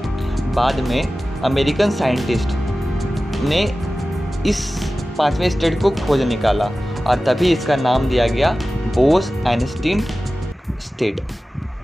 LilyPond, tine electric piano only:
\new Staff \with { instrumentName = "Tine electric piano" } { \time 4/4 \key f \minor \tempo 4 = 91 <aes c' ees' f' g'>8. <aes c' ees' f' g'>16 <aes c' ees' f' bes'>4.~ <aes c' ees' f' bes'>16 <aes c' ees' f' bes'>4~ <aes c' ees' f' bes'>16 | <aes c' ees' f' g'>8. <aes c' ees' f' g'>16 <aes c' ees' f' g'>2. | <aes ces' ees' ges' bes'>8. <aes ces' ees' ges' bes'>16 <aes ces' ees' ges' des''>4.~ <aes ces' ees' ges' des''>16 <aes ces' ees' ges' des''>4~ <aes ces' ees' ges' des''>16 | <aes ces' ees' ges' aes'>8. <aes ces' ees' ges' bes'>16 <aes ces' ees' ges' bes'>2. | }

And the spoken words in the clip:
बाद में अमेरिकन साइंटिस्ट ने इस पाँचवें स्टेट को खोज निकाला और तभी इसका नाम दिया गया बोस आइंस्टीन स्टेट